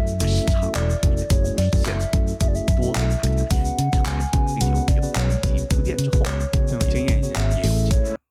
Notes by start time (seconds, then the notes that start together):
Already playing: F#2 A3 C#4 E4 F#4 A4 E5
0.07 shaker
0.20 F#1 A3 C#4 E4 F#4 A4 E5, closed hi-hat, shaker
0.35 shaker
0.48 F#2, kick, closed hi-hat, shaker
0.62 A3 C#4 E4 F#4 A4, shaker
0.75 E1 D5, clap, closed hi-hat, shaker
0.90 shaker
1.03 F1 A3 C#4 E4 F#4 A4, kick, closed hi-hat
1.17 shaker
1.30 F#1 A3 C#4 E4 F#4 G#4 C#5, kick, closed hi-hat, shaker
1.45 shaker
1.58 F#2 D5, closed hi-hat
1.72 F#2 A3 C#4 E4 F#4 A4, kick, shaker
1.85 F#1 E5, clap, closed hi-hat, shaker
2.00 shaker
2.13 F#2 A3 C#4 E4 F#4 A4, kick, closed hi-hat
2.28 shaker
2.40 F#1 A3 C#4 E4 F#4 G#4 E5, kick, closed hi-hat, shaker
2.48 D5
2.55 E5, shaker
2.68 F#2, kick, closed hi-hat, shaker
2.82 A3 C#4 E4 F#4 A4, shaker
2.95 B1 E5, clap, closed hi-hat, shaker
3.10 shaker
3.23 C2 A3 C#4 E4 F#4 A4, closed hi-hat
3.38 shaker
3.50 C#2 B3 C#4 F#4 G#4 B4 F#5, kick, closed hi-hat, shaker
3.65 shaker
3.78 C#3, closed hi-hat
3.92 C#3 B3 C#4 F#4 G#4 B4, kick, shaker
4.05 C#2 G#5, clap, closed hi-hat, shaker
4.20 shaker
4.33 C#3 B3 C#4 F#4 G#4 B4, kick, closed hi-hat
4.48 shaker
4.61 C#2 B3 C#4 F#4 G#4 B4 F#5, closed hi-hat, shaker
4.75 shaker
4.88 C#3 D5, kick, closed hi-hat, shaker
5.02 B3 C#4 F#4 G#4 B4, shaker
5.16 B1 C#5, clap, closed hi-hat, shaker
5.30 shaker
5.43 C2 B3 C#4 F#4 G#4 B4, kick, closed hi-hat
5.58 shaker
5.70 C#2 B3 C#4 F#4 G#4 B4, kick, closed hi-hat, shaker
5.85 shaker
5.98 C#3, closed hi-hat
6.12 C#3 B3 C#4 F#4 G#4 B4, kick, shaker
6.26 C#2 C#5, clap, closed hi-hat, shaker
6.40 shaker
6.53 C#3 B3 C#4 F#4 G#4 C#5, kick, closed hi-hat
6.68 shaker
6.81 C#2 B3 C#4 F#4 G#4 C#5, kick, closed hi-hat, shaker
6.95 shaker
7.08 C#3, kick, closed hi-hat, shaker
7.23 B3 C#4 F#4 G#4 C#5, shaker
7.36 G#1 E5, clap, closed hi-hat, shaker
7.51 shaker
7.63 A1 A3 C#4 E4 G#4 A4, open hi-hat
7.78 shaker
7.91 C#3 E3 G#3 A3 E4 C#5, kick, closed hi-hat, shaker
8.05 shaker